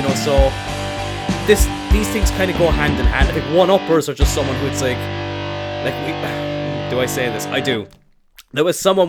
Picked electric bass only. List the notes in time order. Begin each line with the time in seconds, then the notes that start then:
0.07 A2
0.38 G1
0.67 G1
0.97 G1
1.28 G1
1.91 G2
2.23 G1
2.55 D2
3.21 G1
4.22 G1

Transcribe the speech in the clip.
know, so this these things kind of go hand in hand. I think one uppers are just someone who it's like, like we. Hmm, do I say this? I do. There was someone